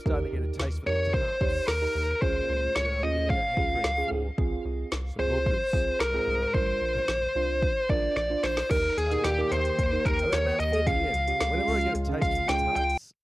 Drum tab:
CC |----------------|----------------|----------------|----------------|
HH |----------------|----------------|----------------|----------------|
SD |----o-------o---|----o-------o---|----o-------o---|----o-------o-oo|
BD |o-------o-o-----|o-------o-o-----|o-------o-o-----|o-------o-o-----|

CC |x---------------|----------------|
HH |x-xxx-xxx-xxx-xx|x-xxx-oxx-xxx-xx|
SD |----o-------o---|----o-------o---|
BD |o-------o-o-----|o---------o-----|